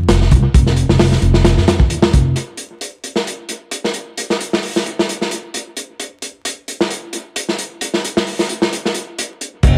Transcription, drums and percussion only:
0.09 snare, closed hi-hat
0.22 snare
0.31 kick, closed hi-hat
0.54 kick, closed hi-hat
0.67 snare
0.76 closed hi-hat
0.89 snare
0.99 snare, open hi-hat
1.12 snare
1.22 closed hi-hat
1.34 snare
1.45 snare, closed hi-hat
1.58 snare
1.68 snare, closed hi-hat
1.80 kick
1.90 closed hi-hat
2.03 snare
2.13 kick, closed hi-hat
2.36 closed hi-hat
2.57 closed hi-hat
2.81 closed hi-hat
3.04 closed hi-hat
3.16 snare
3.27 closed hi-hat
3.49 closed hi-hat
3.71 closed hi-hat
3.84 snare
3.94 closed hi-hat
4.17 closed hi-hat
4.30 snare
4.40 closed hi-hat
4.53 snare
4.63 open hi-hat
4.76 snare
4.86 closed hi-hat
4.99 snare
5.09 closed hi-hat
5.21 snare
5.31 closed hi-hat
5.54 closed hi-hat
5.77 closed hi-hat
6.00 closed hi-hat
6.22 closed hi-hat
6.45 closed hi-hat
6.68 closed hi-hat
6.81 snare
6.90 closed hi-hat
7.13 closed hi-hat
7.36 closed hi-hat
7.49 snare
7.58 closed hi-hat
7.81 closed hi-hat
7.94 snare
8.04 closed hi-hat
8.17 snare
8.27 open hi-hat
8.39 snare
8.49 closed hi-hat
8.62 snare
8.73 closed hi-hat
8.85 snare
8.94 closed hi-hat
9.19 closed hi-hat
9.41 closed hi-hat
9.63 kick, closed hi-hat, crash

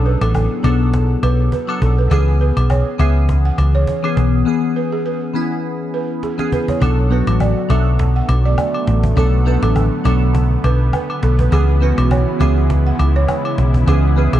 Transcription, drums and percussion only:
0.06 cajon slap
0.21 cajon slap, high agogo
0.34 cajon bass, low woodblock
0.51 cajon slap
0.64 cajon bass, cajon slap, high agogo
0.81 cajon slap
0.94 cajon bass, cajon slap
1.10 cajon slap
1.23 cajon slap, high agogo
1.40 cajon slap
1.52 cajon bass
1.68 cajon slap, high agogo
1.82 cajon slap
1.98 cajon slap
2.11 cajon bass, high agogo
2.27 cajon slap
2.41 cajon slap
2.57 cajon slap, high agogo
2.70 cajon bass, low woodblock
2.87 cajon slap
2.99 cajon bass, cajon slap, high agogo
3.16 cajon slap
3.29 cajon bass, cajon slap
3.45 cajon slap
3.58 cajon slap, high agogo
3.75 cajon slap
3.87 cajon bass
4.03 cajon slap, high agogo
4.17 cajon slap
4.33 cajon slap
6.23 cajon slap
6.39 cajon slap
6.52 cajon bass
6.68 cajon bass
6.82 cajon bass, high agogo
6.98 cajon slap
7.12 cajon slap
7.27 cajon slap, high agogo
7.40 cajon bass, low woodblock
7.57 cajon slap
7.70 cajon bass, cajon slap, high agogo
7.87 cajon slap
7.99 cajon bass, cajon slap
8.15 cajon slap
8.29 cajon slap, high agogo
8.46 cajon slap
8.58 cajon bass, low woodblock
8.74 cajon slap, high agogo
8.87 cajon slap
9.04 cajon bass
9.17 cajon bass, high agogo
9.33 cajon slap
9.47 cajon slap
9.63 cajon slap, high agogo
9.76 cajon bass, low woodblock
9.92 cajon slap
10.05 cajon bass, cajon slap, high agogo
10.22 cajon slap
10.35 cajon bass, cajon slap
10.51 cajon slap
10.64 cajon slap, high agogo
10.81 cajon slap
10.93 cajon bass, low woodblock
11.09 cajon slap, high agogo
11.23 cajon slap
11.39 cajon bass
11.52 cajon bass, high agogo
11.69 cajon slap
11.82 cajon slap
11.98 cajon slap, high agogo
12.11 cajon bass, low woodblock
12.28 cajon slap
12.41 cajon bass, cajon slap, high agogo
12.57 cajon slap
12.70 cajon bass, cajon slap
12.86 cajon slap
12.99 cajon slap, high agogo
13.16 cajon slap
13.28 cajon bass, low woodblock
13.45 high agogo
13.58 cajon slap
13.74 cajon bass
13.88 cajon bass, cajon slap, high agogo
14.04 cajon slap
14.18 cajon slap
14.33 cajon slap, high agogo

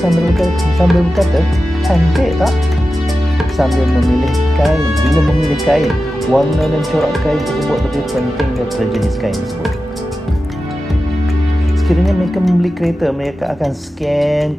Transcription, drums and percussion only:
0.12 shaker
0.28 kick
0.43 shaker
0.59 shaker
0.90 kick, cross-stick
1.21 shaker
1.53 kick, shaker
1.84 shaker
2.15 kick, cross-stick, shaker
2.46 shaker
2.62 shaker
2.78 kick
2.93 shaker
3.09 shaker
3.40 kick, cross-stick
3.71 shaker
4.03 kick, shaker
4.34 shaker
4.65 kick, cross-stick, shaker
4.97 shaker
5.12 shaker
5.28 kick
5.43 shaker
5.59 shaker
5.90 kick, cross-stick
6.22 shaker
6.53 kick, shaker
6.84 shaker
7.15 kick, cross-stick, shaker
7.46 shaker
7.62 shaker
7.78 kick
7.93 shaker
8.08 shaker
8.40 kick, cross-stick
8.71 shaker
9.02 kick, shaker
9.34 shaker
9.49 shaker
9.65 kick, cross-stick, shaker
9.96 shaker
10.12 shaker
10.28 kick
10.90 kick

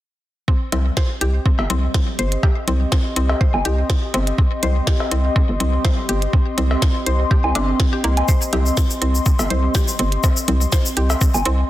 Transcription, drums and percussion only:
0.48 kick
0.72 closed hi-hat, cowbell, low conga
0.97 kick, snare
1.21 closed hi-hat
1.46 kick
1.59 cowbell
1.70 closed hi-hat, low conga
1.94 kick, snare, low conga
2.19 closed hi-hat
2.32 closed hi-hat
2.43 kick, cowbell
2.68 closed hi-hat, low conga
2.92 kick, snare
3.16 closed hi-hat
3.29 cowbell
3.41 kick
3.54 low woodblock
3.65 closed hi-hat
3.90 kick, snare
4.14 closed hi-hat, cowbell
4.27 closed hi-hat
4.38 kick
4.63 closed hi-hat, low conga
4.87 kick, snare
5.00 cowbell
5.11 closed hi-hat
5.36 kick
5.60 closed hi-hat, low conga
5.85 kick, snare, cowbell, low conga
6.09 closed hi-hat
6.22 closed hi-hat
6.33 kick
6.58 closed hi-hat, low conga
6.71 cowbell
6.82 kick, snare
7.06 closed hi-hat
7.31 kick
7.44 low woodblock
7.55 closed hi-hat, cowbell
7.80 kick, snare
8.04 closed hi-hat
8.17 closed hi-hat, low woodblock
8.28 kick, cabasa
8.42 cabasa
8.53 closed hi-hat, cowbell, low conga
8.66 cabasa
8.77 kick, snare, cabasa
8.90 cabasa
9.02 closed hi-hat
9.15 cabasa
9.26 kick, cabasa
9.39 cowbell, cabasa
9.50 closed hi-hat, low conga
9.75 kick, snare, low conga, cabasa
9.88 cabasa
9.99 closed hi-hat
10.12 closed hi-hat
10.24 kick, cowbell, cabasa
10.37 cabasa
10.48 closed hi-hat, low conga
10.61 cabasa
10.72 kick, snare, cabasa
10.85 cabasa
10.97 closed hi-hat
11.10 cowbell, cabasa
11.21 kick, cabasa
11.34 cabasa, low woodblock
11.45 closed hi-hat

